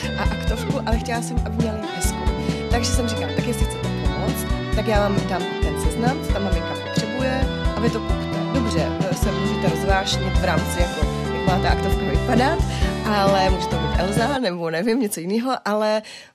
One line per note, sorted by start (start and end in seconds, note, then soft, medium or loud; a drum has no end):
0.02 0.22 D2 medium
0.02 0.26 D4 medium
0.02 0.23 B4 medium
0.02 0.67 C5 medium
0.02 closed hi-hat medium
0.24 0.54 E2 loud
0.24 0.48 E4 medium
0.24 0.47 B4 loud
0.24 kick loud
0.24 closed hi-hat loud
0.47 0.90 C4 medium
0.47 0.90 A4 medium
0.47 kick medium
0.47 closed hi-hat medium
0.58 0.68 E2 medium
0.70 0.89 D2 medium
0.70 snare loud
0.70 closed hi-hat medium
0.92 1.11 E2 medium
0.92 1.35 B3 medium
0.92 1.34 G4 medium
0.92 kick medium
0.92 closed hi-hat medium
1.14 1.33 E3 medium
1.14 closed hi-hat medium
1.36 1.75 E2 medium
1.36 1.60 A3 medium
1.36 1.59 F#4 medium
1.36 kick medium
1.36 closed hi-hat medium
1.59 1.80 G3 medium
1.59 1.81 E4 medium
1.59 snare loud
1.59 closed hi-hat medium
1.81 2.04 B3 medium
1.81 2.28 F#4 medium
1.81 2.03 G4 medium
1.81 open hi-hat medium
2.04 2.33 D2 medium
2.04 2.26 D3 medium
2.04 2.27 F#3 medium
2.04 2.26 A3 medium
2.04 2.26 C#4 medium
2.04 2.24 C#4 medium
2.04 2.26 A4 loud
2.04 kick loud
2.04 closed hi-hat medium
2.26 2.48 F#3 soft
2.26 2.49 A3 soft
2.26 2.49 C#4 medium
2.26 2.69 D4 medium
2.26 2.74 A4 medium
2.26 2.69 B4 medium
2.26 kick medium
2.26 closed hi-hat medium
2.38 2.66 D2 medium
2.48 2.71 D3 medium
2.48 2.72 F#3 medium
2.48 2.71 A3 medium
2.48 2.70 C#4 medium
2.48 snare loud
2.48 closed hi-hat medium
2.71 3.35 F#2 medium
2.71 2.93 F#3 soft
2.71 2.94 A3 medium
2.71 2.93 C#4 soft
2.71 3.14 E4 medium
2.71 3.24 B4 medium
2.71 3.13 C#5 medium
2.71 kick medium
2.71 closed hi-hat medium
2.93 3.16 D3 medium
2.93 3.16 F#3 medium
2.93 3.16 A3 medium
2.93 3.14 C#4 medium
2.93 kick medium
2.93 closed hi-hat medium
3.15 3.38 F#3 soft
3.15 3.39 A3 soft
3.15 3.38 C#4 medium
3.15 3.39 D4 medium
3.15 3.39 B4 medium
3.15 snare soft
3.15 closed hi-hat medium
3.28 3.80 A4 medium
3.38 3.61 C#2 medium
3.38 3.60 D3 medium
3.38 3.61 F#3 medium
3.38 3.62 A3 medium
3.38 3.61 C#4 medium
3.38 3.60 C#4 medium
3.38 3.61 A4 medium
3.38 snare loud
3.38 closed hi-hat medium
3.60 3.80 B1 loud
3.60 3.82 F#3 soft
3.60 3.83 B3 soft
3.60 3.83 D4 medium
3.60 3.82 B4 medium
3.60 kick loud
3.60 closed hi-hat medium
3.83 4.11 B1 loud
3.83 4.05 B2 medium
3.83 4.06 F#3 medium
3.83 4.06 B3 medium
3.83 4.06 D4 medium
3.83 4.04 D4 medium
3.83 4.04 F#4 medium
3.83 4.05 B4 medium
3.83 closed hi-hat medium
4.05 4.27 F#3 soft
4.05 4.28 B3 medium
4.05 4.28 D4 medium
4.05 4.48 E4 medium
4.05 5.40 F#4 medium
4.05 4.47 C#5 medium
4.05 kick medium
4.05 closed hi-hat medium
4.16 4.26 C#2 medium
4.27 4.46 D2 medium
4.27 4.50 B2 medium
4.27 4.51 F#3 medium
4.27 4.50 B3 medium
4.27 4.48 D4 medium
4.27 snare loud
4.27 closed hi-hat medium
4.49 4.69 B2 medium
4.49 4.72 F#3 soft
4.49 4.72 B3 soft
4.49 4.72 D4 soft
4.49 4.93 F#4 medium
4.49 4.92 D5 medium
4.49 kick medium
4.49 closed hi-hat medium
4.72 4.95 B2 medium
4.72 4.92 B2 medium
4.72 4.95 F#3 medium
4.72 4.95 B3 medium
4.72 4.93 D4 loud
4.72 kick medium
4.72 closed hi-hat medium
4.94 5.33 B1 medium
4.94 5.17 F#3 medium
4.94 5.18 B3 medium
4.94 5.17 D4 medium
4.94 5.18 E4 medium
4.94 5.17 C#5 medium
4.94 kick medium
4.94 snare soft
4.94 closed hi-hat medium
5.17 5.40 B2 medium
5.17 5.40 F#3 medium
5.17 5.40 B3 medium
5.17 5.40 D4 medium
5.17 5.38 D4 medium
5.17 5.40 B4 medium
5.17 snare loud
5.17 closed hi-hat medium
5.39 5.62 F#3 medium
5.39 5.63 A3 medium
5.39 5.62 B3 medium
5.39 5.61 D4 medium
5.39 5.62 F#4 medium
5.39 5.82 G4 medium
5.39 closed hi-hat medium
5.62 5.91 E2 medium
5.62 5.84 E3 medium
5.62 5.85 G3 medium
5.62 5.85 D4 medium
5.62 5.84 D4 medium
5.62 5.84 E4 medium
5.62 5.85 A4 medium
5.62 5.83 B4 medium
5.62 kick loud
5.62 closed hi-hat medium
5.84 6.27 D4 medium
5.84 6.06 D4 soft
5.84 6.07 E4 medium
5.84 6.31 A4 medium
5.84 6.07 B4 medium
5.84 6.27 B4 medium
5.84 kick loud
5.84 closed hi-hat medium
5.96 6.25 E2 medium
6.06 6.29 G3 medium
6.06 6.30 D4 medium
6.06 6.29 E4 medium
6.06 6.27 B4 medium
6.06 snare loud
6.06 closed hi-hat medium
6.28 7.16 G2 medium
6.28 6.51 D4 soft
6.28 6.51 E4 soft
6.28 6.72 E4 medium
6.28 6.52 B4 soft
6.28 6.82 B4 loud
6.28 6.72 C#5 medium
6.28 kick medium
6.28 closed hi-hat medium
6.51 6.74 E3 medium
6.51 6.74 G3 medium
6.51 6.75 D4 medium
6.51 6.74 E4 medium
6.51 6.72 B4 medium
6.51 kick medium
6.51 closed hi-hat medium
6.73 6.96 D4 medium
6.73 6.96 D4 soft
6.73 6.97 E4 soft
6.73 6.97 B4 medium
6.73 closed hi-hat medium
6.86 7.42 C#5 loud
6.96 7.19 G3 medium
6.96 7.20 D4 medium
6.96 7.19 D4 medium
6.96 7.19 E4 medium
6.96 7.20 A4 medium
6.96 7.18 B4 medium
6.96 snare loud
6.96 closed hi-hat medium
7.19 7.39 D2 medium
7.19 7.42 D4 medium
7.19 7.43 D4 soft
7.19 7.42 E4 medium
7.19 7.42 B4 medium
7.19 7.40 B4 medium
7.19 closed hi-hat medium
7.41 7.71 E2 loud
7.41 7.64 E3 medium
7.41 7.65 G3 medium
7.41 7.65 C4 medium
7.41 7.64 E4 medium
7.41 7.64 G4 medium
7.41 7.64 B4 medium
7.41 7.63 B4 loud
7.41 7.62 B4 loud
7.41 kick loud
7.41 closed hi-hat medium
7.64 7.86 C4 soft
7.64 8.96 E4 medium
7.64 8.07 E4 medium
7.64 7.87 G4 soft
7.64 7.87 B4 medium
7.64 8.07 C5 medium
7.64 kick medium
7.64 closed hi-hat medium
7.76 7.87 E2 medium
7.86 8.06 D2 medium
7.86 8.09 G3 medium
7.86 8.10 C4 medium
7.86 8.09 G4 medium
7.86 8.07 B4 medium
7.86 snare loud
7.86 closed hi-hat medium
8.08 8.29 E2 medium
8.08 8.32 C4 soft
8.08 8.52 F#4 medium
8.08 8.32 G4 soft
8.08 8.31 B4 medium
8.08 8.52 D5 medium
8.08 kick medium
8.08 closed hi-hat medium
8.32 8.54 E3 medium
8.32 8.51 E3 medium
8.32 8.55 G3 medium
8.32 8.55 C4 loud
8.32 8.55 G4 medium
8.32 8.53 B4 medium
8.32 snare medium
8.54 8.93 E2 medium
8.54 8.77 C4 medium
8.54 8.77 E4 soft
8.54 8.78 G4 medium
8.54 8.77 B4 medium
8.54 8.77 C5 medium
8.54 snare medium
8.66 snare medium
8.77 9.00 G3 medium
8.77 9.00 C4 medium
8.77 9.00 E4 medium
8.77 8.99 G4 medium
8.77 9.00 B4 medium
8.77 8.98 B4 medium
8.77 snare medium
8.99 9.22 A3 medium
8.99 9.22 C4 medium
8.99 9.22 F#4 medium
8.99 9.23 G4 medium
8.99 9.22 B4 medium
8.99 snare loud
9.11 snare medium
9.21 9.41 D2 loud
9.21 9.44 D3 medium
9.21 9.45 G3 medium
9.21 9.45 C4 medium
9.21 9.45 E4 medium
9.21 9.43 E4 medium
9.21 9.92 G4 loud
9.21 12.78 C5 medium
9.21 9.44 C5 loud
9.21 12.78 E5 medium
9.21 12.78 G5 medium
9.21 12.78 E6 medium
9.21 kick loud
9.21 crash loud
9.44 10.09 D2 loud
9.44 9.66 G3 soft
9.44 9.67 C4 medium
9.44 9.67 C4 soft
9.44 9.67 E4 soft
9.44 9.67 A4 medium
9.44 hi-hat pedal medium
9.44 open hi-hat medium
9.67 9.89 D3 medium
9.67 9.90 G3 medium
9.67 9.90 C4 medium
9.67 9.88 E4 medium
9.67 9.89 G4 medium
9.67 snare loud
9.67 hi-hat pedal medium
9.67 open hi-hat medium
9.89 10.12 G3 soft
9.89 10.13 B3 medium
9.89 10.13 C4 medium
9.89 10.12 E4 medium
9.89 10.12 G4 medium
9.89 10.11 B4 medium
9.89 kick loud
9.89 hi-hat pedal medium
9.89 open hi-hat medium
10.12 10.31 C2 loud
10.12 10.34 D3 medium
10.12 10.35 G3 medium
10.12 10.35 C4 medium
10.12 10.33 E4 medium
10.12 10.35 F#4 medium
10.12 10.34 C5 loud
10.12 hi-hat pedal medium
10.12 open hi-hat loud
10.34 10.73 E2 loud
10.34 10.57 G3 medium
10.34 10.57 G3 soft
10.34 10.57 C4 soft
10.34 10.57 E4 medium
10.34 10.98 C5 loud
10.34 kick loud
10.34 hi-hat pedal medium
10.34 open hi-hat medium
10.57 10.79 D3 medium
10.57 10.80 G3 medium
10.57 10.80 C4 medium
10.57 10.78 E4 medium
10.57 10.79 A4 medium
10.57 snare loud
10.57 hi-hat pedal medium
10.57 open hi-hat medium
10.79 11.01 G3 medium
10.79 11.01 B3 medium
10.79 11.02 C4 medium
10.79 11.02 E4 medium
10.79 11.02 G4 medium
10.79 kick medium
10.79 hi-hat pedal medium
10.79 open hi-hat medium
11.02 11.40 D2 loud
11.02 11.24 D3 medium
11.02 11.25 G3 medium
11.02 11.24 C4 medium
11.02 11.25 E4 medium
11.02 11.23 E4 loud
11.02 11.25 A4 loud
11.02 11.24 C5 loud
11.02 kick loud
11.02 hi-hat pedal medium
11.02 open hi-hat medium
11.24 11.47 G3 soft
11.24 11.47 C4 medium
11.24 11.47 C4 soft
11.24 11.47 E4 medium
11.24 11.67 G4 medium
11.24 11.47 A4 medium
11.24 hi-hat pedal medium
11.24 open hi-hat medium
11.47 11.66 C2 loud
11.47 11.70 D3 medium
11.47 11.70 G3 medium
11.47 11.70 C4 medium
11.47 11.69 C4 medium
11.47 11.68 E4 medium
11.47 11.68 G4 medium
11.47 snare loud
11.47 hi-hat pedal medium
11.47 open hi-hat medium
11.69 11.89 E2 medium
11.69 11.91 G3 medium
11.69 11.92 B3 medium
11.69 11.92 C4 soft
11.69 11.92 E4 medium
11.69 11.92 G4 medium
11.69 12.56 G4 medium
11.69 kick loud
11.69 hi-hat pedal medium
11.69 open hi-hat medium
11.92 12.11 D2 medium
11.92 12.14 D3 medium
11.92 12.15 G3 medium
11.92 12.15 C4 medium
11.92 12.13 E4 medium
11.92 12.15 F#4 medium
11.92 kick loud
11.92 hi-hat pedal medium
11.92 open hi-hat loud
12.14 12.53 C2 loud
12.14 12.37 G3 medium
12.14 12.37 G3 soft
12.14 12.37 C4 medium
12.14 12.37 E4 medium
12.14 kick loud
12.14 snare soft
12.14 hi-hat pedal medium
12.14 open hi-hat medium
12.36 12.59 D3 medium
12.36 12.60 G3 medium
12.36 12.60 C4 medium
12.36 12.60 C4 loud
12.36 12.58 E4 loud
12.36 12.59 A4 medium
12.36 snare loud
12.36 hi-hat pedal medium
12.36 open hi-hat medium
12.59 12.79 C2 medium
12.59 12.82 G3 medium
12.59 12.83 B3 medium
12.59 12.83 C4 medium
12.59 12.82 E4 medium
12.59 12.82 G4 medium
12.59 kick loud
12.59 hi-hat pedal medium
12.59 open hi-hat medium
12.81 13.01 D2 loud
12.81 13.04 D3 medium
12.81 13.05 F#3 medium
12.81 13.05 A3 loud
12.81 14.38 D4 medium
12.81 13.03 D4 loud
12.81 13.48 F#4 loud
12.81 13.05 F#4 medium
12.81 14.38 A4 medium
12.81 13.04 D5 loud
12.81 14.38 F#5 medium
12.81 14.38 A5 medium
12.81 kick loud
12.81 hi-hat pedal medium
12.81 open hi-hat loud
13.04 13.68 D2 medium
13.04 13.27 F#3 soft
13.04 13.27 A3 medium
13.04 13.27 D4 medium
13.04 13.27 B4 medium
13.04 hi-hat pedal medium
13.04 open hi-hat medium
13.27 13.50 D3 medium
13.27 13.50 F#3 medium
13.27 13.50 A3 medium
13.27 13.50 D4 medium
13.27 13.48 D4 medium
13.27 13.48 A4 medium
13.27 snare loud
13.27 hi-hat pedal medium
13.27 open hi-hat medium
13.49 13.72 F#3 soft
13.49 13.73 A3 medium
13.49 13.72 C#4 medium
13.49 13.72 D4 medium
13.49 13.72 A4 medium
13.49 13.71 A4 medium
13.49 kick medium
13.49 hi-hat pedal medium
13.49 open hi-hat medium
13.71 13.91 C#2 medium
13.71 13.94 D3 medium
13.71 13.95 F#3 medium
13.71 13.95 A3 medium
13.71 13.94 A3 medium
13.71 13.93 D4 medium
13.71 13.94 F#4 loud
13.71 13.94 B4 medium
13.71 hi-hat pedal medium
13.71 open hi-hat loud
13.94 14.33 D2 medium
13.94 14.16 F#3 soft
13.94 14.17 G3 medium
13.94 14.17 A3 medium
13.94 14.17 D4 medium
13.94 14.17 E4 medium
13.94 14.38 C#5 medium
13.94 kick loud
13.94 hi-hat pedal medium
13.94 open hi-hat medium
14.17 14.38 D3 medium
14.17 14.38 F#3 medium
14.17 14.38 A3 medium
14.17 14.38 D4 medium
14.17 14.38 A4 medium
14.17 snare loud
14.17 hi-hat pedal medium
14.17 open hi-hat medium